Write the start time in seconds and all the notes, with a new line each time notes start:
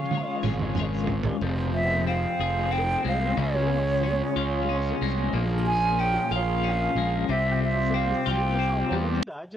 Already playing: C#3 F3 G#3 C#4 F4 G#4 C#5 F5
0.11 G#3 C#4 F4 C#5, high tom
0.43 G#1 F3 G#3 C#4 F4 C#5, mid tom
0.47 C#3
0.59 mid tom
0.75 G#3 C#4 F4, mid tom
0.80 C#5
1.07 floor tom
1.23 floor tom
1.41 F1 F2 C4 F4 G#4 C5
1.74 E5
2.07 C4 F5
2.39 F1 G#4
2.71 C4 G5
3.04 C2 G#3 F5
3.37 C#2 C#3 C#4 C#5
4.03 C#4
4.36 C#2 F4
4.69 C#4
5.01 C2 G#3
5.33 A#1 A#2 A#4
5.66 G#5
5.99 C#4 G5
6.31 A#1 F4 F5
6.64 C#4
6.95 A#1 G#3
7.29 C2 C3 C4 G4 C5 E5
7.64 E5
7.94 C4 F5
8.26 C2 F4 G5
8.59 C4
8.91 E2 G3